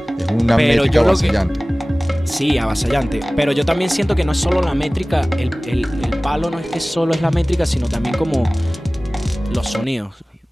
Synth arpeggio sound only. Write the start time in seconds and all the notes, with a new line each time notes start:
0.08 C#4
0.20 C#5
0.29 D#4
0.49 G#3
0.69 B3
0.89 E4
1.00 G#4
1.09 C#4
1.20 C#3
1.29 D#4
1.40 F#4
1.49 C#4
1.61 E4
1.69 C#4
1.90 C#4
2.10 G3
2.30 D#4
2.41 G#4
2.50 C#4
2.61 C#3
2.70 D#4
2.81 F#4
2.90 C#4
3.01 D#4
3.10 C#4
3.30 C#4
3.51 G#3
3.71 E4
3.82 G#4
3.91 C#4
4.02 C#3
4.11 D#4
4.22 F#4
4.31 C#4
4.42 E4
4.51 C#4
4.71 C#4
4.92 G3
5.12 E4
5.23 G4
5.32 C#4
5.43 C#3
5.52 D#4
5.63 F#4
5.72 C#4
5.83 D#4
5.92 C#4
6.12 C#4
6.33 G#3
6.53 E4
6.64 G#4
6.73 G#4
6.84 G#4